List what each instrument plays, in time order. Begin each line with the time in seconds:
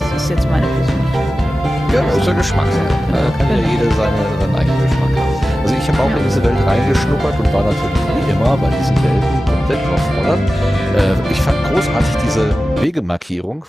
Already playing: tine electric piano F3 C4 E4 F4, string section D4 D5
0.00 clean electric guitar F4 C5 D5, tine electric piano A4
0.11 fingered electric bass D3, clean electric guitar F4 C5 D5, tine electric piano C5, open hi-hat, low conga
0.25 muted clean electric guitar stroke, closed hi-hat
0.36 fingered electric bass C2, tine electric piano E3 A#3 D4 E5, string section E4 E5, muted clean electric guitar stroke, kick, closed hi-hat
0.50 tine electric piano D5, muted clean electric guitar stroke
0.63 fingered electric bass C3, clean electric guitar G4 A#4 E5, tine electric piano C5, open hi-hat
0.76 muted clean electric guitar stroke, closed hi-hat
0.87 fingered electric bass C2, kick, snare, clap, closed hi-hat, muted conga
1.00 muted clean electric guitar stroke, low conga
1.13 fingered electric bass C#2, clean electric guitar G4 A#4 G5, tine electric piano A#4, open hi-hat
1.25 muted clean electric guitar stroke, closed hi-hat, high conga
1.38 fingered electric bass D2, tine electric piano F3 C4 F4, string section F4 F5, clean electric guitar A4 C5 F5, kick, closed hi-hat, muted conga
1.51 muted clean electric guitar stroke
1.64 fingered electric bass D3, clean electric guitar A4 C5 G5, open hi-hat, muted conga
1.77 clean electric guitar A4 C5 F5, closed hi-hat, high conga
1.88 fingered electric bass D2, tine electric piano G4, muted clean electric guitar stroke, kick, snare, clap, closed hi-hat
2.00 tine electric piano A4, clean electric guitar A4 C5 F5, high conga
2.13 fingered electric bass G2, tine electric piano A3 B3 F4 B4, clean electric guitar G4 B4 G5, string section G4 G5, open hi-hat, low conga
2.27 muted clean electric guitar stroke, closed hi-hat
2.37 fingered electric bass G1, tine electric piano B4, muted clean electric guitar stroke, kick, closed hi-hat
2.50 clean electric guitar G4 B4 F5, tine electric piano A4
2.62 fingered electric bass G2, tine electric piano G4, clean electric guitar G4 B4 F5, open hi-hat, muted conga
2.77 muted clean electric guitar stroke, closed hi-hat
2.89 fingered electric bass B1, kick, snare, clap, closed hi-hat, muted conga
3.03 muted clean electric guitar stroke, low conga
3.14 fingered electric bass D2, clean electric guitar A4 C5 F5, string section A4 A5, tine electric piano D5, open hi-hat, muted conga
3.28 muted clean electric guitar stroke, closed hi-hat, high conga
3.40 tine electric piano F3 C4 E4, clean electric guitar A4 C5 F5, kick, closed hi-hat
3.52 muted clean electric guitar stroke
3.64 fingered electric bass D3, clean electric guitar A4 C5 F5, open hi-hat
3.77 clean electric guitar A4 C5 F5, closed hi-hat, high conga
3.89 fingered electric bass D2, tine electric piano C5, muted clean electric guitar stroke, kick, snare, clap, closed hi-hat
4.02 clean electric guitar A4 C5 F5, tine electric piano C5, high conga
4.16 fingered electric bass D3, clean electric guitar A4 C5 F5, tine electric piano D5, open hi-hat, muted conga, low conga
4.29 muted clean electric guitar stroke, closed hi-hat
4.40 fingered electric bass C2, tine electric piano E3 A#3 D4, string section A#4 A#5, muted clean electric guitar stroke, kick, closed hi-hat, muted conga
4.55 muted clean electric guitar stroke
4.66 fingered electric bass C3, clean electric guitar G4 A#4 E5, open hi-hat, muted conga
4.79 muted clean electric guitar stroke, closed hi-hat
4.91 fingered electric bass C2, kick, snare, clap, closed hi-hat, muted conga
5.04 muted clean electric guitar stroke, low conga
5.15 fingered electric bass C#2, clean electric guitar G4 A#4 G5, open hi-hat
5.20 tine electric piano C5
5.29 muted clean electric guitar stroke, closed hi-hat, high conga
5.42 fingered electric bass D2, tonewheel organ D3 F3 C4, tine electric piano F3 C4 E4, clean electric guitar A4 C5 F5, string section A4 A5, kick, closed hi-hat, tambourine
5.54 muted clean electric guitar stroke
5.67 fingered electric bass D3, clean electric guitar A4 C5 G5, open hi-hat, tambourine, muted conga
5.80 clean electric guitar A4 C5 F5, closed hi-hat, high conga
5.93 fingered electric bass D2, tine electric piano F5, muted clean electric guitar stroke, kick, snare, clap, closed hi-hat, tambourine
6.04 clean electric guitar A4 C5 F5, tine electric piano D5, high conga
6.17 fingered electric bass G2, tonewheel organ G3 B4, tine electric piano A3 B3 F4, clean electric guitar G4 B4 G5, string section G4 G5, open hi-hat, tambourine, low conga
6.31 tine electric piano B4, muted clean electric guitar stroke, closed hi-hat
6.43 fingered electric bass G1, tine electric piano A4, muted clean electric guitar stroke, kick, closed hi-hat, muted conga
6.55 clean electric guitar G4 B4 F5
6.69 fingered electric bass G2, clean electric guitar G4 B4 F5, tine electric piano G4, open hi-hat, tambourine, muted conga
6.82 muted clean electric guitar stroke, closed hi-hat
6.94 fingered electric bass B1, tine electric piano B4, kick, snare, clap, closed hi-hat, tambourine, muted conga
7.07 tine electric piano D5, muted clean electric guitar stroke, low conga
7.18 fingered electric bass D2, tonewheel organ D3 C4, string section F4 F5, clean electric guitar A4 C5 F5, tine electric piano F5, open hi-hat, muted conga
7.32 muted clean electric guitar stroke, closed hi-hat, high conga
7.45 clean electric guitar A4 C5 F5, kick, closed hi-hat, tambourine
7.58 muted clean electric guitar stroke
7.70 fingered electric bass D3, clean electric guitar A4 C5 F5, open hi-hat, tambourine
7.82 clean electric guitar A4 C5 F5, closed hi-hat, high conga
7.95 fingered electric bass D2, tine electric piano F3 C4 F4, muted clean electric guitar stroke, kick, snare, clap, closed hi-hat, tambourine
8.08 clean electric guitar A4 C5 F5, high conga
8.20 fingered electric bass D3, clean electric guitar A4 C5 F5, open hi-hat, tambourine, low conga
8.33 muted clean electric guitar stroke, closed hi-hat
8.45 fingered electric bass C2, tonewheel organ C3 A#3 E4, tine electric piano E3 A#3 D4, string section G4 G5, muted clean electric guitar stroke, kick, closed hi-hat, tambourine, muted conga
8.58 muted clean electric guitar stroke
8.71 fingered electric bass C3, clean electric guitar G4 A#4 E5, open hi-hat, tambourine, muted conga
8.83 muted clean electric guitar stroke, closed hi-hat
8.95 fingered electric bass C2, kick, snare, clap, closed hi-hat, tambourine, muted conga
9.09 muted clean electric guitar stroke, low conga
9.21 fingered electric bass C#2, clean electric guitar G4 A#4 G5, tine electric piano E5, open hi-hat, tambourine, muted conga
9.33 muted clean electric guitar stroke, closed hi-hat, high conga
9.47 fingered electric bass D2, tonewheel organ D3 F3 C4, tine electric piano F3 C4 F4 D5, string section F4 F5, clean electric guitar F4 C5 D5, kick, closed hi-hat, tambourine, muted conga
9.61 muted clean electric guitar stroke
9.73 fingered electric bass D3, clean electric guitar F4 C5 E5, open hi-hat, tambourine
9.84 clean electric guitar F4 C5 D5, closed hi-hat, high conga
9.97 fingered electric bass D2, muted clean electric guitar stroke, kick, snare, clap, closed hi-hat, tambourine
10.09 clean electric guitar F4 C5 D5, high conga
10.21 fingered electric bass G2, tonewheel organ G3 B4, tine electric piano A3 B3 F4 F5, string section E4 E5, clean electric guitar F4 B4 E5, open hi-hat, tambourine, muted conga, low conga
10.35 muted clean electric guitar stroke, closed hi-hat
10.47 fingered electric bass G1, tine electric piano D5, muted clean electric guitar stroke, kick, closed hi-hat, tambourine
10.62 clean electric guitar F4 B4 D5, tine electric piano B4
10.73 fingered electric bass G2, clean electric guitar F4 B4 D5, open hi-hat, tambourine
10.86 muted clean electric guitar stroke, closed hi-hat
10.99 fingered electric bass B1, kick, snare, clap, closed hi-hat, tambourine
11.12 muted clean electric guitar stroke, low conga
11.23 fingered electric bass D2, tonewheel organ D3 C4, tine electric piano F3 C4 E4, string section D4 D5, clean electric guitar F4 C5 D5, open hi-hat, tambourine, muted conga
11.36 muted clean electric guitar stroke, closed hi-hat, high conga
11.50 clean electric guitar F4 C5 D5, tine electric piano D5, kick, closed hi-hat, tambourine
11.63 tine electric piano F5, muted clean electric guitar stroke
11.74 fingered electric bass D3, clean electric guitar F4 C5 D5, tine electric piano F5, open hi-hat, tambourine, muted conga
11.87 clean electric guitar F4 C5 D5, closed hi-hat, high conga
12.00 fingered electric bass D2, tine electric piano D5, muted clean electric guitar stroke, kick, snare, clap, closed hi-hat, tambourine, muted conga
12.14 clean electric guitar F4 C5 D5, tine electric piano C5, high conga
12.26 fingered electric bass D3, clean electric guitar F4 C5 D5, tine electric piano A4, open hi-hat, tambourine, low conga
12.38 muted clean electric guitar stroke, closed hi-hat
12.51 fingered electric bass D2, tine electric piano F3 C4 E4, tonewheel organ C4, string section C4 C5, muted clean electric guitar stroke, kick, closed hi-hat, muted conga
12.64 muted clean electric guitar stroke
12.76 fingered electric bass D3, clean electric guitar F4 C5 D5, open hi-hat, tambourine, muted conga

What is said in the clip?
das ist jetzt meine persönliche ja, ja, ist ja Geschmackssache. Ja, genau, kann genau. ja jeder seine, seinen eigenen Geschmack haben. Also ich habe auch ja. in diese Welt reingeschnuppert und war natürlich wie immer bei diesen Welten komplett überfordert. Äh, ich fand großartig diese Wegemarkierung,